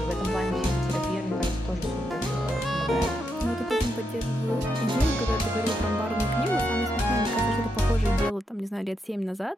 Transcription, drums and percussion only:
0.11 ride medium
0.24 kick soft
0.24 ride medium
0.64 kick soft
0.64 snare medium
0.64 hi-hat pedal medium
0.64 ride medium
0.89 snare medium
0.89 ride soft
1.03 kick soft
1.03 ride medium
1.43 kick soft
1.43 snare medium
1.43 hi-hat pedal medium
1.43 ride medium
1.82 kick soft
1.82 ride medium
2.22 kick soft
2.22 snare medium
2.22 hi-hat pedal medium
2.22 ride medium
2.48 ride medium
2.62 kick soft
2.62 ride medium
3.02 kick soft
3.02 snare medium
3.02 hi-hat pedal medium
3.02 ride medium
3.28 ride medium
3.41 kick soft
3.41 ride medium
3.80 kick soft
3.80 snare medium
3.80 hi-hat pedal medium
3.80 ride medium
4.21 kick soft
4.21 ride medium
4.60 hi-hat pedal medium
4.74 snare medium
4.87 snare medium
5.00 kick medium
5.00 crash medium
5.27 kick medium
5.40 kick soft
5.40 hi-hat pedal medium
5.40 ride medium
5.66 snare loud
5.66 ride medium
6.20 kick soft
6.20 hi-hat pedal medium
6.20 ride medium
6.46 ride medium
6.59 kick soft
6.59 ride medium
6.99 kick soft
6.99 hi-hat pedal medium
6.99 ride medium
7.25 snare medium
7.25 ride medium
7.38 kick soft
7.38 ride medium
7.78 kick soft
7.78 hi-hat pedal medium
7.78 ride medium
8.05 ride medium
8.18 kick soft
8.18 ride medium

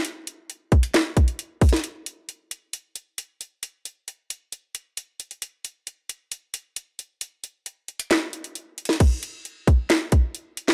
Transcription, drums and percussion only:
0.05 closed hi-hat medium
0.27 closed hi-hat medium
0.50 closed hi-hat medium
0.72 kick loud
0.72 closed hi-hat medium
0.83 closed hi-hat medium
0.94 snare loud
0.94 clap medium
0.94 closed hi-hat medium
1.17 kick medium
1.17 closed hi-hat medium
1.28 closed hi-hat medium
1.39 closed hi-hat medium
1.61 kick loud
1.61 closed hi-hat medium
1.61 open hi-hat medium
1.69 snare medium
1.69 closed hi-hat medium
1.76 closed hi-hat medium
1.84 closed hi-hat medium
2.06 closed hi-hat medium
2.29 closed hi-hat medium
2.51 closed hi-hat medium
2.73 closed hi-hat medium
2.96 closed hi-hat medium
3.18 closed hi-hat medium
3.41 closed hi-hat medium
3.63 closed hi-hat medium
3.85 closed hi-hat medium
4.08 closed hi-hat medium
4.30 closed hi-hat medium
4.52 closed hi-hat medium
4.75 closed hi-hat medium
4.97 closed hi-hat medium
5.20 closed hi-hat medium
5.31 closed hi-hat soft
5.42 closed hi-hat medium
5.65 closed hi-hat medium
5.87 closed hi-hat medium
6.09 closed hi-hat medium
6.32 closed hi-hat medium
6.54 closed hi-hat medium
6.76 closed hi-hat medium
6.99 closed hi-hat medium
7.21 closed hi-hat medium
7.44 closed hi-hat medium
7.66 closed hi-hat medium
7.88 closed hi-hat soft
8.00 closed hi-hat medium
8.11 snare loud
8.11 clap medium
8.11 closed hi-hat medium
8.33 closed hi-hat medium
8.44 closed hi-hat soft
8.55 closed hi-hat medium
8.78 closed hi-hat medium
8.85 snare medium
8.85 closed hi-hat medium
8.93 closed hi-hat medium
9.00 kick loud
9.00 closed hi-hat medium
9.00 crash medium
9.23 closed hi-hat medium
9.45 closed hi-hat medium
9.67 kick loud
9.67 closed hi-hat medium
9.90 snare loud
9.90 clap medium
9.90 closed hi-hat medium
10.12 kick medium
10.12 closed hi-hat medium
10.35 closed hi-hat medium
10.57 closed hi-hat medium
10.68 snare medium
10.68 clap medium

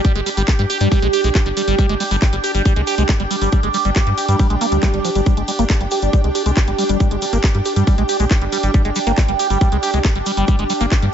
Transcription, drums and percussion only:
0.05 kick loud
0.05 closed hi-hat medium
0.05 shaker soft
0.15 closed hi-hat medium
0.26 open hi-hat loud
0.26 shaker medium
0.37 closed hi-hat medium
0.37 shaker soft
0.48 kick loud
0.48 clap loud
0.48 closed hi-hat medium
0.48 shaker soft
0.59 closed hi-hat medium
0.70 open hi-hat loud
0.70 shaker medium
0.80 closed hi-hat medium
0.80 shaker medium
0.92 kick loud
0.92 open hi-hat medium
0.92 shaker soft
1.02 closed hi-hat medium
1.13 open hi-hat loud
1.13 shaker medium
1.24 closed hi-hat medium
1.24 shaker medium
1.35 kick loud
1.35 clap loud
1.35 closed hi-hat medium
1.35 shaker soft
1.46 closed hi-hat medium
1.57 open hi-hat loud
1.57 shaker medium
1.68 closed hi-hat medium
1.68 shaker soft
1.79 kick loud
1.79 closed hi-hat medium
1.79 shaker soft
1.89 closed hi-hat medium
2.00 open hi-hat loud
2.00 shaker medium
2.11 closed hi-hat medium
2.11 shaker medium
2.22 kick loud
2.22 clap loud
2.22 closed hi-hat medium
2.22 shaker soft
2.33 closed hi-hat medium
2.44 open hi-hat loud
2.44 shaker medium
2.54 closed hi-hat medium
2.54 shaker medium
2.65 kick loud
2.65 closed hi-hat medium
2.65 shaker soft
2.76 closed hi-hat medium
2.87 open hi-hat loud
2.87 shaker medium
2.98 closed hi-hat medium
2.98 shaker soft
3.09 kick loud
3.09 clap loud
3.09 closed hi-hat medium
3.09 shaker soft
3.20 closed hi-hat medium
3.31 open hi-hat loud
3.31 shaker medium
3.42 closed hi-hat medium
3.42 shaker medium
3.52 kick loud
3.52 closed hi-hat medium
3.52 shaker soft
3.63 closed hi-hat medium
3.74 open hi-hat loud
3.74 shaker medium
3.85 closed hi-hat medium
3.85 shaker soft
3.96 kick loud
3.96 clap loud
3.96 closed hi-hat medium
3.96 shaker soft
4.07 closed hi-hat medium
4.18 open hi-hat loud
4.18 shaker medium
4.29 closed hi-hat medium
4.29 shaker soft
4.39 kick loud
4.39 open hi-hat medium
4.39 shaker soft
4.50 closed hi-hat medium
4.61 open hi-hat loud
4.61 shaker medium
4.72 closed hi-hat medium
4.72 shaker soft
4.83 kick loud
4.83 clap loud
4.83 closed hi-hat medium
4.83 shaker soft
4.94 closed hi-hat medium
5.05 open hi-hat loud
5.05 shaker medium
5.15 closed hi-hat medium
5.15 shaker medium
5.26 kick loud
5.26 closed hi-hat medium
5.26 shaker soft
5.37 closed hi-hat medium
5.48 open hi-hat loud
5.48 shaker medium
5.59 closed hi-hat medium
5.59 shaker medium
5.70 kick loud
5.70 clap loud
5.70 closed hi-hat medium
5.70 shaker soft
5.81 closed hi-hat medium
5.91 open hi-hat loud
5.91 shaker medium
6.02 closed hi-hat medium
6.02 shaker soft
6.13 kick loud
6.13 closed hi-hat medium
6.13 shaker soft
6.24 closed hi-hat medium
6.35 open hi-hat loud
6.35 shaker loud
6.46 closed hi-hat medium
6.46 shaker medium
6.56 kick loud
6.56 clap loud
6.56 closed hi-hat medium
6.56 shaker soft
6.68 closed hi-hat medium
6.79 open hi-hat loud
6.79 shaker medium
6.89 closed hi-hat medium
6.89 shaker medium
7.00 kick loud
7.00 closed hi-hat medium
7.00 shaker soft
7.11 closed hi-hat medium
7.22 open hi-hat loud
7.22 shaker medium
7.33 closed hi-hat medium
7.33 shaker medium
7.44 kick loud
7.44 clap loud
7.44 closed hi-hat medium
7.44 shaker soft
7.55 closed hi-hat medium
7.65 open hi-hat loud
7.65 shaker medium
7.76 closed hi-hat medium
7.76 shaker soft
7.87 kick loud
7.87 open hi-hat medium
7.87 shaker soft
7.98 closed hi-hat medium
8.09 open hi-hat loud
8.09 shaker medium
8.19 closed hi-hat medium
8.19 shaker medium
8.31 kick loud
8.31 clap loud
8.31 closed hi-hat medium
8.31 shaker soft
8.42 closed hi-hat medium
8.52 open hi-hat loud
8.52 shaker medium
8.63 closed hi-hat medium
8.63 shaker medium
8.74 kick loud
8.74 closed hi-hat medium
8.74 shaker soft
8.85 closed hi-hat medium
8.96 open hi-hat loud
8.96 shaker loud
9.07 closed hi-hat medium
9.07 shaker medium
9.18 kick loud
9.18 clap loud
9.18 closed hi-hat medium
9.18 shaker soft
9.29 closed hi-hat medium
9.39 open hi-hat loud
9.39 shaker medium
9.50 closed hi-hat medium
9.50 shaker medium
9.61 kick loud
9.61 closed hi-hat medium
9.61 shaker soft
9.72 closed hi-hat medium
9.83 open hi-hat loud
9.83 shaker medium
9.93 closed hi-hat medium
9.93 shaker medium
10.05 kick loud
10.05 clap loud
10.05 closed hi-hat medium
10.05 shaker soft
10.15 closed hi-hat medium
10.26 open hi-hat loud
10.26 shaker medium
10.37 closed hi-hat medium
10.37 shaker medium
10.48 kick loud
10.48 closed hi-hat medium
10.48 shaker soft
10.59 closed hi-hat medium
10.70 open hi-hat loud
10.70 shaker medium
10.80 closed hi-hat medium
10.80 shaker medium
10.92 kick loud
10.92 clap loud
10.92 closed hi-hat medium
10.92 shaker soft
11.02 closed hi-hat medium

